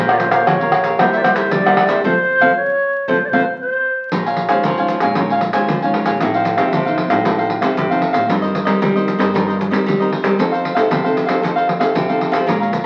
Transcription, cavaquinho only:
0.08 A#4 C#5 F5
0.31 A#4 C#5 F5
0.46 F4 A#4 C#5 F5
0.60 A#4 C#5 F5
0.84 A#4 C#5 F5
0.99 E4 A#4 C5 E5
1.14 A#4 C5 E5
1.25 muted cavaquinho stroke
1.37 A#4 C5 E5
1.65 A#4 C5 E5
1.77 E4 A#4 C5 E5
1.89 A#4 C5 E5
2.04 A4 C5 F5
2.41 A4 C5 F5
3.08 A4 C5 F5
3.33 A4 C5 F5
4.12 A#4 C#5 F5 G#5
4.26 C#5 F5 G#5
4.49 C#5 F5 G#5
4.65 A#4 C#5 F5 G#5
4.78 C#5 F5 G#5
5.02 C#5 F5 G#5
5.17 A#4 C#5 F5 G#5
5.31 C#5 F5 G#5
5.41 muted cavaquinho stroke
5.54 C#5 F5 G#5
5.83 C#5 F5 G#5
5.94 A#4 C#5 F5 G#5
6.06 C#5 F5 G#5
6.20 D#4 A4 C5 F5
6.35 A4 C5 F5
6.57 A4 C5 F5
6.72 D#4 A4 C5 F5
6.86 A4 C5 F5
7.10 A4 C5 F5
7.25 D#4 A4 C5 F5
7.38 A4 C5 F5
7.49 muted cavaquinho stroke
7.61 A4 C5 F5
7.91 A4 C5 F5
8.02 D#4 A4 C5 F5
8.13 A4 C5 F5
8.28 D#4 A#4 C5 D#5
8.42 A#4 C5 D#5
8.65 A#4 C5 D#5
8.81 D#4 A#4 C5 D#5
8.96 A#4 C5 D#5
9.19 A#4 C5 D#5
9.34 D#4 A#4 C5 D#5
9.48 A#4 C5 D#5
9.59 muted cavaquinho stroke
9.71 A#4 C5 D#5
10.00 A#4 C5 D#5
10.11 D#4 A#4 C5 D#5
10.23 A#4 C5 D#5
10.39 D#4 A4 C5 F5
10.52 A4 C5 F5
10.75 A4 C5 F5
10.90 D#4 A4 C5 F5
11.04 A4 C5 F5
11.26 A4 C5 F5
11.42 D#4 A4 C5 F5
11.56 A4 C5 F5
11.68 muted cavaquinho stroke
11.80 A4 C5 F5
12.09 A4 C5 F5
12.19 D#4 A4 C5 F5
12.32 A4 C5 F5
12.46 G#4 C#5 F5 A#5
12.60 C#5 F5 A#5

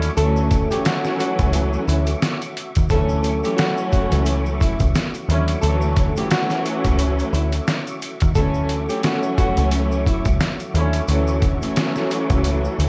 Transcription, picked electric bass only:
0.17 D2
1.39 C#2
1.88 D2
2.77 D#2
2.90 D2
4.12 C#2
4.80 C#2
5.29 D#2
5.63 D2
6.85 C#2
7.33 D2
8.22 D#2
8.35 D2
9.57 C#2
10.26 C#2
10.74 D#2
11.08 D2
12.30 C#2
12.79 D2

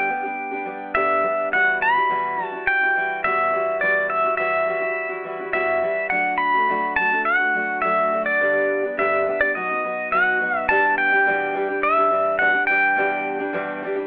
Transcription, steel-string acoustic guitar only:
Already playing: G4
0.09 G3 B3 D4 G4
0.23 G3 B3 D4 G4
0.51 G3 B3 D4 G4
0.65 G3 B3 D4 G4
0.94 G2 D3 G3 B3 D4 G4
1.23 G3 B3 D4 G4
1.52 E2 B2 E3 G3 E4 F#4
1.95 E3 G3 E4 F#4
2.09 E2 B2 E3 G3 E4 F#4
2.37 E3 G3 E4 F#4
2.52 E3 G3 E4 F#4
2.81 E3 G3 E4 F#4
2.95 E3 G3 E4 F#4
3.24 E2 B2 E3 G3 E4 F#4
3.51 E3 G3 E4 F#4
3.82 E2 B2 E3 G3 E4 F#4
4.24 E3 G3 E4 F#4
4.38 E2 B2 E3 G3 E4 F#4
4.67 E3 G3 E4 F#4
4.80 E3 G3 E4 F#4
5.09 E3 G3 E4 F#4
5.24 E3 G3 E4 F#4
5.39 E3 G3 E4 F#4
5.52 E2 B2 E3 G3 E4 F#4
5.82 E3 G3 E4 F#4
6.11 F#3 A3 D4 F#4
6.54 A3 D4 F#4
6.69 F#3 A3 D4 F#4
6.97 F#3 A3 D4 F#4
7.11 A3 D4 F#4
7.39 A3 D4 F#4
7.54 F#3 A3 D4 F#4
7.83 F#3 A3 D4 F#4
8.12 F#3 A3 D4 F#4
8.40 G2 D3 G3 B3 D4 G4
8.83 G3 B3 D4 G4
8.97 G2 D3 G3 B3 D4 G4
9.26 G3 B3 D4 G4
9.41 G3 B3 D4 G4
9.55 B2 F#3 B3 D#4 F#4
9.69 B3 D#4 F#4
9.84 F#3 B3 D#4 F#4
10.11 B2 F#3 B3 D#4 F#4
10.40 F#3 B3 D#4 F#4
10.69 E2 B2 E3 G3 D4 G4
11.12 E3 G3 D4 G4
11.26 E2 B2 E3 G3 D4 G4
11.53 E3 G3 D4 G4
11.68 E3 G3 D4 G4
11.97 E3 G3 D4 G4
12.10 E3 G3 D4 G4
12.39 E2 B2 E3 G3 D4 G4
12.53 E3 G3 D4 G4
12.69 E3 G3 D4 G4
12.96 E2 B2 E3 G3 D4 G4
13.39 E3 G3 D4 G4
13.53 E2 B2 E3 G3 D4 G4
13.82 E3 G3 D4 G4
13.96 E3 G3 D4 G4

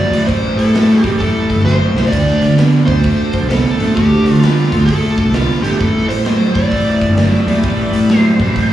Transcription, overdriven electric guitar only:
0.12 A2 E3
0.29 A2 E3
0.73 A2 F#3
1.02 A2 E3
1.19 A2 E3
1.64 A2 F#3
1.96 A2 E3
2.12 D3 A3
2.56 D3 B3
2.86 D3 A3
3.03 D3 A3
3.49 D3 B3
3.78 D3 A3
3.96 D3 A3
4.43 D3 B3
4.72 D3 A3
4.90 D3 A3
5.34 D3 B3
5.63 D3 A3
5.80 A2 E3
6.26 A2 F#3
6.55 A2 E3
6.71 A2 E3
7.18 A2 F#3
7.47 A2 E3
7.64 A2 E3
8.11 A2 F#3
8.40 A2 E3
8.54 A2 E3

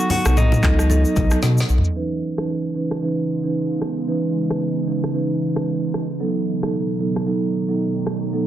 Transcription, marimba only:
Already playing: F#3 B3 D#4 A4
0.25 F#3 B3 D#4 A4
0.63 F#3 B3 D#4 A4
0.90 F#3 B3 D#4 A4
1.31 F#3 B3 D#4 A4
1.96 E3 C#4 D#4 B4
2.38 E3 C#4 D#4 B4
2.75 E3 C#4 D#4 B4
3.02 E3 C#4 D#4 B4
3.44 E3 C#4 D#4 B4
4.08 E3 C#4 D#4 B4
4.50 E3 C#4 D#4 B4
4.87 E3 C#4 D#4 B4
5.14 E3 C#4 D#4 B4
5.56 E3 C#4 D#4 B4
6.20 F#3 B3 D#4 A4
6.62 F#3 B3 D#4 A4
7.00 F#3 B3 D#4 A4
7.27 F#3 B3 D#4 A4
7.69 F#3 B3 D#4 A4
8.33 F#3 B3 D#4 A4

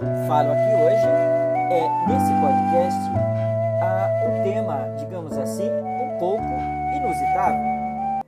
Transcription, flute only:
0.03 E5
1.55 F#5
1.81 A5
2.08 G5
3.16 E5
5.31 E5
5.57 D5
5.84 F#5
6.10 E5
6.38 F#5
7.98 G5

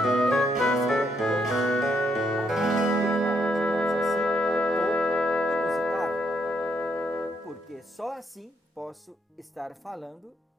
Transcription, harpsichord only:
Already playing: C#4 E4 A4
0.04 B2
0.31 C#3
0.55 A3 E4 F#4
0.60 B2
0.89 C#3
1.19 A2
1.45 A3 D#4 F#4
1.50 B2
1.82 C#3
2.15 A2
2.49 E3
2.56 G#3
2.63 B3
2.70 E4
2.77 B4

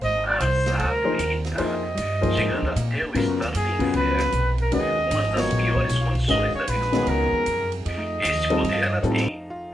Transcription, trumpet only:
0.03 D#5
0.27 D5
0.40 C5
0.79 A#4
1.57 D#5
3.56 G#4
3.96 B4
4.61 A#4
4.74 D#5
5.39 C#5
6.30 D#5
6.55 C#5
6.69 B4
7.08 A#4
7.87 D#5

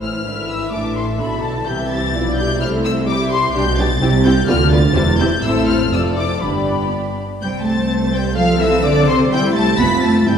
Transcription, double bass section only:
Already playing: A1
0.25 G#1
0.73 A1
1.20 B1
1.67 C2
2.14 B1
2.61 C2
3.55 B1
4.01 C2
4.49 D2
4.96 E1
5.43 A1
5.93 F1
6.43 G1
7.41 C2
9.31 C2
9.78 F1
10.26 G1

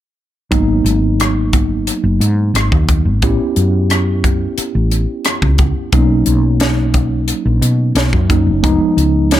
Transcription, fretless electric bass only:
0.51 G#1
0.84 G#1
2.04 F#1
2.20 G#2
2.54 G#1
2.72 D#2
3.05 G#1
3.22 A1
3.57 F#2
4.58 muted fretless electric bass stroke
4.75 A1
5.42 C#2
5.93 B1
6.27 B1
7.45 A#1
7.61 B2
7.95 B1
8.13 F#2
8.46 F#1
8.63 F1
8.97 C#2

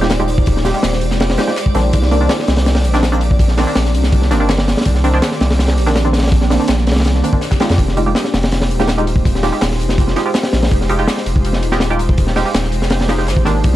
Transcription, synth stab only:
0.01 G#3 D#4 F4 G4
0.20 G#3 D#4 F4 G4
0.65 G#3 D#4 F4 G4
0.74 G#3 D#4 F4 G4
1.38 G#3 D#4 F4 G4
1.47 G#3 D#4 F4 G4
1.75 D#3 A#3 C4 D4
2.11 D#3 A#3 C4 D4
2.21 D#3 A#3 C4 D4
2.94 D#3 A#3 C4 D4
3.12 D#3 A#3 C4 D4
3.58 D#3 A#3 C4 D4
3.67 D#3 A#3 C4 D4
4.31 D#3 A#3 C4 D4
4.40 D#3 A#3 C4 D4
5.04 D#3 A#3 C4 D4
5.14 D#3 A#3 C4 D4
5.87 D#3 A#3 C4 D4
6.05 D#3 A#3 C4 D4
6.50 D#3 A#3 C4 D4
6.60 D#3 A#3 C4 D4
7.24 D#3 A#3 C4 D4
7.33 D#3 A#3 C4 D4
7.60 G#3 D#4 F4 G4
7.97 G#3 D#4 F4 G4
8.06 G#3 D#4 F4 G4
8.79 G#3 D#4 F4 G4
8.98 G#3 D#4 F4 G4
9.43 G#3 D#4 F4 G4
9.52 G#3 D#4 F4 G4
10.16 G#3 D#4 F4 G4
10.26 G#3 D#4 F4 G4
10.89 G#3 D#4 F4 G4
10.99 G#3 D#4 F4 G4
11.72 G#3 D#4 F4 G4
11.90 G#3 D#4 F4 G4
12.36 G#3 D#4 F4 G4
12.45 G#3 D#4 F4 G4
13.09 G#3 D#4 F4 G4
13.18 G#3 D#4 F4 G4
13.45 D#3 A#3 C4 D4

